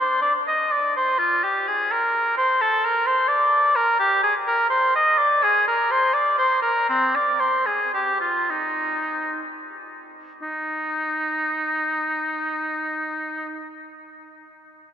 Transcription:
0.00 C5
0.22 D5
0.48 D#5
0.72 D5
0.96 C5
1.19 F4
1.44 G4
1.68 G#4
1.92 A#4
2.37 C5
2.61 A4
2.85 A#4
3.06 C5
3.28 D5
3.76 A#4
3.99 G4
4.24 G#4
4.47 A#4
4.70 C5
4.96 D#5
5.18 D5
5.44 G#4
5.68 A#4
5.91 C5
6.14 D5
6.38 C5
6.62 A#4
6.89 C4
7.16 D5
7.40 C5
7.66 G#4
7.94 G4
8.20 F4
8.50 D#4
10.42 D#4

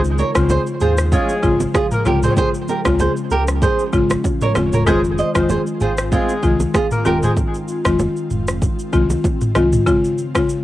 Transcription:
Already playing: C#2 C#3 F3 G#3 C4 F4 C5
0.04 shaker
0.18 A#4 C#5, shaker
0.35 C#2 C#3 G#3 C4 F4 C5, kick, cross-stick, shaker
0.49 G#4 C5, high bongo, low conga, shaker
0.67 shaker
0.80 D#2 C4 F4 G#4 C5, mid tom, shaker
0.98 cross-stick, shaker
1.12 G#3 C#4 F4 G#4, kick, low conga, shaker
1.29 shaker
1.43 G#1 C#3 G#3 C4 F4, kick, shaker
1.60 low bongo, shaker
1.74 F4 G#4, kick, cross-stick, high bongo, shaker
1.91 A#3 A#4, mid tom, shaker
2.05 C2 C#3 G#3 C4 F4 G4 A#4, low bongo, shaker
2.23 C4 G#4 C5, mid tom, shaker
2.37 C#4 G#4 C5, kick, low conga, shaker
2.54 shaker
2.68 G4 A#4, low bongo, shaker
2.85 C#2 C#3 G#3 C4 F4, kick, cross-stick, low bongo, shaker
2.99 G#4 C5, high bongo, low conga, shaker
3.17 shaker
3.30 C#2 G4 A#4, shaker
3.48 cross-stick, shaker
3.62 G#4 C5, kick, low conga, shaker
3.79 shaker
3.93 G#1 C#3 G#3 C4 F4, kick, shaker
4.10 cross-stick, low bongo, shaker
4.24 kick, high bongo, shaker
4.41 A#4 C#5, mid tom, shaker
4.55 D#1 C#3 G#3 C4 F4, cross-stick, high bongo, low bongo, shaker
4.73 A#4 C#5, mid tom, shaker
4.86 F1 D#3 G#3 C4 F4 G#4 C5, kick, low conga, shaker
5.04 shaker
5.18 C5 D#5, shaker
5.35 F1 D#3 G#3 C4 F4 C5, kick, cross-stick, shaker
5.49 G#4 C5, high bongo, low conga, shaker
5.67 shaker
5.80 G#1 C4 F4 G#4 C5, mid tom, shaker
5.98 cross-stick, shaker
6.12 G#3 C4 F4 G#4, kick, low conga, shaker
6.29 shaker
6.43 C2 D#3 G#3 C4 F4, kick, shaker
6.60 low bongo, shaker
6.74 F4 G#4, kick, cross-stick, high bongo, shaker
6.91 A#3 A#4, mid tom, shaker
7.05 D#1 D#3 G#3 C4 F4 G4 A#4, low bongo, shaker
7.23 G#3 G#4 C5, mid tom, shaker
7.37 kick, low conga, shaker
7.54 shaker
7.68 shaker
7.85 F1 D#3 G#3 C4 F4, kick, cross-stick, shaker
7.99 high bongo, low conga, shaker
8.17 shaker
8.30 F1, mid tom, shaker
8.48 cross-stick, shaker
8.62 kick, low conga, shaker
8.79 shaker
8.93 C2 D#3 G#3 C4 F4, kick, shaker
9.10 low bongo, shaker
9.24 kick, high bongo, shaker
9.41 mid tom, shaker
9.55 C2 D#3 G#3 C4 F4, cross-stick, low bongo, shaker
9.73 mid tom, shaker
9.86 C#3 G#3 C4 F4, kick, shaker
10.04 shaker
10.18 shaker
10.35 C#3 G#3 C4 F4, kick, cross-stick, shaker
10.49 shaker

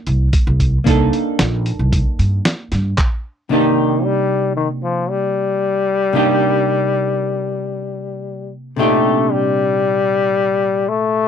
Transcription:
Already playing: A#3 D4 D#4 A4
0.07 C2, closed hi-hat
0.33 kick, closed hi-hat
0.47 C2
0.60 kick, closed hi-hat
0.84 C2 A#3 D4 D#4 A4, kick, closed hi-hat
1.13 closed hi-hat
1.39 A#1, snare, closed hi-hat
1.66 closed hi-hat
1.79 C2
1.92 kick, closed hi-hat
2.19 G2, closed hi-hat
2.45 snare, closed hi-hat
2.72 G2, snare, closed hi-hat
2.98 kick, clap
3.49 C3 D#3 A#3 D4 D#4 G4
4.04 G3
4.56 D#3
4.83 F3
5.10 G3
6.13 C3 A#3 D4 D#4 G4
8.76 A#2 C3 A3 D4 D#4 G4
9.32 G3
10.89 A3

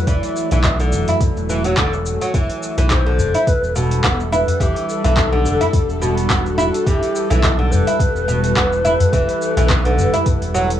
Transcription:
Already playing: E3 F#3 A3
0.07 E1 E3 D5, kick, open hi-hat, shaker
0.23 open hi-hat, shaker
0.36 shaker
0.51 B1 E3, open hi-hat, shaker
0.64 kick, clap, open hi-hat, shaker
0.80 D3, open hi-hat, shaker
0.92 E1, shaker
1.08 E4, open hi-hat, udu, shaker
1.20 kick, open hi-hat, udu, shaker
1.36 E1, shaker
1.49 E3, shaker
1.64 F#3, open hi-hat, shaker
1.77 E1 D3, kick, clap, open hi-hat, shaker
1.93 shaker
2.06 shaker
2.21 F#3, open hi-hat, shaker
2.34 E1 E3 G3 D4 A4, kick, open hi-hat, shaker
2.49 open hi-hat, shaker
2.63 shaker
2.78 B1 E3, open hi-hat, shaker
2.90 C5, kick, clap, open hi-hat, shaker
3.06 D3
3.18 E1, udu, shaker
3.34 E4, open hi-hat, shaker
3.47 B4, kick, open hi-hat, shaker
3.63 E1, shaker
3.75 B2 A4, shaker
3.91 open hi-hat, shaker
4.04 E1 B3, kick, clap, open hi-hat, shaker
4.20 shaker
4.32 E4 B4, shaker
4.47 open hi-hat, udu, shaker
4.60 E1 E3 G4, kick, open hi-hat, shaker
4.76 open hi-hat, shaker
4.89 A4, shaker
5.04 B1 E3, open hi-hat, shaker
5.17 kick, clap, open hi-hat, shaker
5.33 D3
5.45 E1, shaker
5.61 E4, open hi-hat, udu, shaker
5.73 kick, open hi-hat, udu, shaker
5.89 E1, shaker
6.02 B2, shaker
6.17 open hi-hat, shaker
6.30 E1 B3 F#4, kick, clap, open hi-hat, shaker
6.46 shaker
6.58 E4, shaker
6.74 open hi-hat, shaker
6.86 E1 E3 E4 G4, kick, open hi-hat, shaker
7.03 open hi-hat, shaker
7.15 shaker
7.30 B1 E3 A4, open hi-hat, shaker
7.43 kick, clap, open hi-hat, shaker
7.59 D3
7.71 E1 C5, udu, shaker
7.76 B4
7.87 E4, open hi-hat, shaker
8.00 kick, open hi-hat, shaker
8.15 E1, shaker
8.28 B2, shaker
8.44 open hi-hat, shaker
8.56 E1 B3, kick, clap, open hi-hat, shaker
8.73 shaker
8.85 E4, shaker
9.00 open hi-hat, udu, shaker
9.13 E1 E3, kick, open hi-hat, shaker
9.29 open hi-hat, shaker
9.42 shaker
9.57 B1 E3, open hi-hat, shaker
9.70 kick, clap, open hi-hat, shaker
9.85 D3, open hi-hat
9.97 E1, udu, shaker
10.14 E4, open hi-hat, udu, shaker
10.26 kick, open hi-hat, udu, shaker
10.42 E1, open hi-hat, shaker
10.55 F#3, shaker
10.70 open hi-hat, shaker

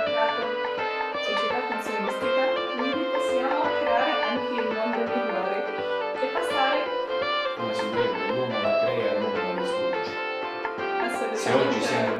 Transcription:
Already playing: G2 D3 B3 D4
0.06 D5 D6, bodhran
0.28 G2 D3 B3 D4, bodhran
0.41 G2 D3 B3 D4 B4 B5, bodhran
0.64 G2 D3 B3 D4, bodhran
0.78 G2 D#3 C4 D#4 A4 A5, bodhran
1.01 bodhran
1.13 D5 D6, bodhran
1.25 D#3 C4 D#4
1.36 G2 D#3 C4 D#4, bodhran
1.50 A4 A5, bodhran
1.72 G2 D#3 C4 D#4, bodhran
1.85 G2 D#3 C4 D#4 A4 A5, bodhran
2.03 C5 D6
2.07 G2 D#3 C4 D#4 C6, bodhran
2.21 A2 F3 C4 F4 C5 C6, bodhran
2.56 D5 D6, bodhran
2.67 F3 C4 F4 D5
2.77 A2 F3 C4 F4 D5, bodhran
2.81 D6
2.92 C5 C6, bodhran
3.13 A2 F3 C4 F4, bodhran
3.28 A2 F3 C4 F4, bodhran
3.49 A2 F3 C4 F4, bodhran
3.63 G2 D3 B3 D4 B4 B5, bodhran
3.86 C5 C6, bodhran
3.99 D5 D6, bodhran
4.10 D3 B3 D4
4.21 G2 D3 B3 D4 C6, bodhran
4.36 B4 B5, bodhran
4.57 G2 D3 B3 D4, bodhran
4.70 G2 D3 B3 D4 A4 A5, bodhran
4.92 G2 D3 B3 D4 G4 G5, bodhran
5.06 G2 A2 D3 G3 B3 D4 G4 G5, bodhran
5.29 F4, bodhran
5.35 G3 B3 D4
5.43 G4 G5, bodhran
5.65 A2 G3 B3 D4 G4
5.78 B4 B5, bodhran
5.89 G3 B3 D4
6.00 A4 A5
6.14 A2 G3 B3 D4 A4 A5, bodhran
6.36 A2 G3 B3 D4 B4 B5, bodhran
6.50 A2 F3 C4 F4 D5 D6, bodhran
6.73 C5 C6, bodhran
6.78 F3 C4 F4
6.86 B4 B5, bodhran
7.07 A2 F3 C4 F4 C5 C6
7.21 D5 D6, bodhran
7.32 F3 C4 F4
7.45 C5
7.56 A2 F3 C4 F4 C5 C6, bodhran
7.78 A2 F3 C4 F4, bodhran
7.93 G2 E3 C4 E4 B4 B5, bodhran
8.15 A4 A5, bodhran
8.20 E3 C4 E4
8.29 C5 C6, bodhran
8.50 G2 E3 C4 E4 D5 D6
8.64 E5 E6, bodhran
8.74 E3 C4 E4
8.86 C5 C6
8.96 G2 C6 D6
9.00 E3 C4 E4 C5, bodhran
9.15 A5
9.20 G2 E3 C4 E4 B4 B5
9.34 A2 F3 C4 F4 A4 A5, bodhran
9.56 B4 B5, bodhran
9.64 F3 C4 F4
9.70 C5 C6, bodhran
9.92 A2 F3 C4 F4 A4 A5, bodhran
10.06 A4 A5, bodhran
10.16 F3 C4 F4
10.42 A2 F3 C4 F4 A5, bodhran
10.63 A2 F3 C4 F4, bodhran
10.78 G2 A2 D3 F3 C4 F4 G4 G5, bodhran
11.00 F4 F5, bodhran
11.06 F3 C4 F4
11.14 G4 G5, bodhran
11.35 A2 F3 C4 F4 G4 G5
11.49 B4 B5, bodhran
11.60 F3 C4 F4
11.73 A4
11.84 A2 F3 C4 F4 A4 A5, bodhran
12.02 A2 C5
12.07 F3 C4 F4 B4, bodhran

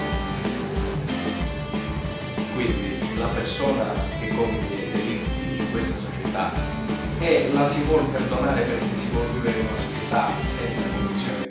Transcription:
Already playing: D2 D3 A3 D4 G4 G5
0.12 G1 G2 D3 G3, kick, open hi-hat
0.43 B1 B2 F#3 B3, snare, open hi-hat
0.60 G1 G2 D3
0.75 G1 G2 D3 G3, kick, open hi-hat
0.91 G1 G2 D3
1.07 F2 F3 C4 F4 C5, snare
1.26 snare
1.40 D2 D4 D5, kick, open hi-hat
1.56 open hi-hat
1.72 D2, snare, open hi-hat
1.88 D2, kick, open hi-hat
1.96 kick
2.04 G1 D4 D5, kick, open hi-hat
2.19 G1 D4 D5, open hi-hat
2.36 G1, snare, open hi-hat
2.52 C2, open hi-hat
2.68 C2 C4 C5, kick, open hi-hat
2.84 C2, open hi-hat
3.01 C2 A3 A4, snare, open hi-hat
3.16 C2 B3 B4, kick, open hi-hat
3.25 kick
3.32 C2, kick, open hi-hat
3.49 C2, open hi-hat
3.65 C2, snare, open hi-hat
3.81 C2, open hi-hat
3.96 D2 D4 D5, kick, open hi-hat
4.11 E4 E5, open hi-hat
4.30 D2, snare, open hi-hat
4.45 F#1 E4 E5, kick, open hi-hat
4.54 kick
4.61 G1 D4 D5, kick, open hi-hat
4.77 G1 B3 B4, open hi-hat
4.94 G1, snare, open hi-hat
5.09 B1 B3 B4, open hi-hat
5.26 C2 C4 C5, kick, open hi-hat
5.42 C2, open hi-hat
5.58 C2, snare, open hi-hat
5.75 C2, kick, open hi-hat
5.83 kick
5.91 C2, kick, open hi-hat
6.06 C2, open hi-hat
6.22 C2, snare, open hi-hat
6.39 E2, open hi-hat
6.56 D2 D3 A3 D4, kick, open hi-hat
6.72 D3 A3, open hi-hat
6.88 D2 D3 A3 D4, snare, open hi-hat
7.04 D2 D3 A3, kick, open hi-hat
7.12 kick
7.21 G1 G2 D3 G3, kick, open hi-hat
7.36 G1 G2 D3 G3, open hi-hat
7.53 G1 G2 D3, snare, open hi-hat
7.69 C2 G2 D3, open hi-hat
7.84 C2 C3 G3 C4, kick, open hi-hat
8.01 C2 C3 G3, open hi-hat
8.17 C2 C3 G3 C4, snare, open hi-hat
8.33 C2 C3 G3, kick, open hi-hat
8.41 kick
8.49 C2 C3 G3 C4, kick, open hi-hat
8.65 C2 C3 G3 C4, open hi-hat
8.81 C2 C3 G3, snare, open hi-hat
8.98 C2 C3 G3, open hi-hat
9.14 D2 D3 A3 D4, kick, open hi-hat
9.30 D3 A3, open hi-hat
9.46 D2 D3 A3 D4 A4, snare, open hi-hat
9.62 D2 D3 A3, kick, open hi-hat
9.70 kick
9.78 G1 G2 D3 G3 B3 B4, kick, open hi-hat
9.95 G1 G2 D3 G3 D4 D5, open hi-hat
10.11 G1 G2 D3, snare, open hi-hat
10.28 B1 G2 D3 G3 G4, open hi-hat
10.43 C2 C3 G3 C4, kick, open hi-hat
10.60 C2 C3 G3, open hi-hat
10.75 C2 C3 G3 C4, snare, open hi-hat
10.92 C2 C3 G3, kick, open hi-hat
11.00 kick
11.09 C3 G3 C4 F#4
11.24 C3 G3 C4
11.41 C3 G3 C4 C5

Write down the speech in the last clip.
di cui oggi questa bellissima intervista. Quindi la persona che compie delitti in questa società e la si vuole perdonare perché si vuole vivere in una società senza commissione di